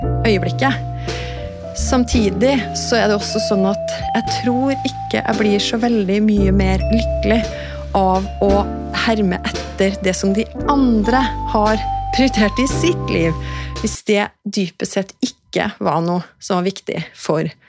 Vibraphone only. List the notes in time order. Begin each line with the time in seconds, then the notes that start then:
Already playing: F5
2.58 F5
3.30 E5
4.02 G5
6.80 E5
7.51 D5
8.25 F5
11.04 A5
11.74 G5
12.42 C6